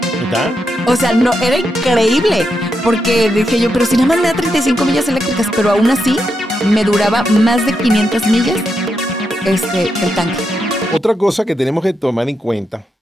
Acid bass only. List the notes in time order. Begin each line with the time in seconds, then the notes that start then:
0.02 F3
0.13 F3
0.24 F#3
0.35 F4
0.46 F3
0.56 F#3
0.67 F4
0.78 F3
0.89 F3
1.00 F3
1.10 F4
1.21 F4
1.32 F#3
1.43 F3
1.54 F#4
1.64 F3
1.75 F3
1.86 F3
1.97 F#3
2.07 F4
2.18 F3
2.29 F#3
2.40 F4
2.51 F3
2.61 F3
2.72 F3
2.83 F4
2.94 F4
3.05 F#3
3.15 F3
3.26 F#4
3.37 F3
3.48 F3
3.59 F3
3.69 F#3
3.80 F4
3.91 F3
4.02 F#3
4.13 F4
4.23 F3
4.34 F3
4.45 F3
4.56 F4
4.67 F4
4.77 F#3
4.88 F3
4.99 F#4
5.10 F3
5.20 F#3
5.31 F#3
5.42 G#3
5.53 F#4
5.64 F#3
5.74 G#3
5.85 F#4
5.96 F#3
6.07 F#3
6.18 F#3
6.28 F#4
6.39 F#4
6.50 G#3
6.61 F#3
6.72 G#3
6.82 F#3
6.93 F#3
7.04 F#3
7.15 G#3
7.25 F#4
7.36 F#3
7.47 G#3
7.58 F#4
7.69 F#3
7.79 F#3
7.90 F#3
8.01 F#4
8.12 F#4
8.23 G#3
8.33 F#3
8.44 G#3
8.55 F#3
8.66 F#3
8.77 F#3
8.87 G#3
8.98 F#4
9.09 F#3
9.20 G#3
9.30 F#4
9.41 F#3
9.52 F#3
9.63 F#3
9.74 F#4
9.84 F#4
9.95 G#3
10.06 F#3
10.17 G#3
10.28 F#3
10.38 F#3
10.49 F#3
10.60 G#3
10.71 F#4
10.82 F#3
10.92 G#3